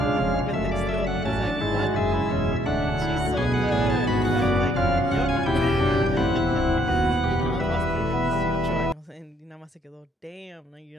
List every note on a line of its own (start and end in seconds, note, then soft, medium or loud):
0.00 0.34 G#3 medium
0.00 0.16 D4 medium
0.00 0.39 F5 medium
0.18 0.40 F1 medium
0.18 0.40 F2 medium
0.18 0.40 C#4 medium
0.53 1.15 F#1 medium
0.53 1.15 F#2 medium
0.53 1.15 A3 medium
0.53 0.69 E5 medium
0.71 0.87 D5 medium
0.88 1.04 E5 medium
1.06 1.22 F#5 medium
1.25 1.47 A1 medium
1.25 1.47 A2 medium
1.25 1.47 F#3 medium
1.25 1.40 C#4 medium
1.25 1.86 A5 medium
1.43 1.58 D4 medium
1.60 1.82 G#1 medium
1.60 1.82 G#2 medium
1.60 2.51 G#3 medium
1.60 1.76 E4 medium
1.79 1.94 F#4 medium
1.96 2.18 F#1 medium
1.96 2.18 F#2 medium
1.96 2.11 G#4 medium
1.96 2.56 E5 medium
2.13 2.28 E4 medium
2.31 2.52 E1 medium
2.31 2.53 E2 medium
2.31 2.52 C#4 medium
2.66 3.26 D1 medium
2.66 3.26 D2 medium
2.66 3.26 A3 medium
2.66 2.87 D4 medium
2.66 3.26 F#5 medium
3.01 3.16 E4 medium
3.20 3.34 F#4 medium
3.37 3.58 B1 medium
3.37 3.58 B2 medium
3.37 4.56 B3 medium
3.37 3.96 G#4 medium
3.37 3.51 G#5 medium
3.53 3.68 F#5 medium
3.72 3.93 A1 medium
3.72 3.93 A2 medium
3.72 3.86 G#5 medium
3.89 4.04 A5 medium
4.07 4.28 G#1 medium
4.07 4.28 G#2 medium
4.07 4.66 F#4 medium
4.07 4.21 B5 medium
4.25 4.39 F#5 medium
4.42 4.63 F#1 medium
4.42 4.63 F#2 medium
4.42 4.63 D5 medium
4.76 4.98 F1 medium
4.76 4.97 F2 medium
4.76 5.36 C#4 medium
4.76 5.36 F4 medium
4.76 4.97 F5 loud
5.11 5.32 C#1 medium
5.11 5.33 C#2 medium
5.11 5.26 F#5 medium
5.28 5.43 G#5 medium
5.46 5.61 E1 medium
5.46 5.61 E2 medium
5.46 5.67 E4 medium
5.46 6.06 G4 medium
5.46 6.06 G5 medium
5.63 5.78 E1 medium
5.63 5.78 E2 medium
5.80 5.95 F#1 medium
5.80 5.95 F#2 medium
5.80 6.02 D4 medium
5.98 6.13 G1 medium
5.98 6.13 G2 medium
6.16 6.31 A1 medium
6.16 6.31 A2 medium
6.16 6.77 C4 medium
6.16 6.77 E4 medium
6.16 7.39 F#5 medium
6.34 6.49 E1 medium
6.34 6.49 E2 medium
6.52 6.74 C1 medium
6.52 6.74 C2 medium
6.88 7.10 D#1 medium
6.88 7.10 D#2 medium
6.88 7.49 B3 medium
6.88 7.10 F#4 medium
7.24 7.39 E1 medium
7.24 7.39 E2 medium
7.24 7.46 G4 medium
7.41 7.56 F#1 medium
7.41 7.57 F#2 medium
7.60 8.92 E1 medium
7.60 8.92 E2 medium
7.60 7.82 G3 medium
7.60 8.92 B4 medium
7.60 8.92 E5 medium
7.96 8.11 A3 medium
8.13 8.28 B3 medium
8.32 8.54 G3 medium
8.68 8.83 A3 medium
8.86 8.92 B3 medium